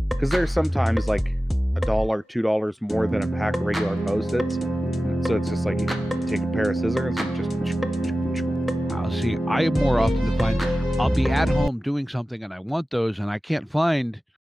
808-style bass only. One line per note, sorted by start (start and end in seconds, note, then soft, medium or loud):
0.00 0.11 G1 loud
0.11 0.55 F1 loud
0.54 0.74 F2 loud
0.75 0.98 F2 loud
0.97 1.17 G1 loud
1.18 1.49 F1 loud
1.50 1.73 C2 loud
1.72 1.82 F2 loud
1.82 2.03 F1 loud
9.75 10.06 F1 loud
10.08 10.38 F1 loud
10.40 11.01 F1 loud
11.04 11.45 C2 loud
11.47 11.68 F1 loud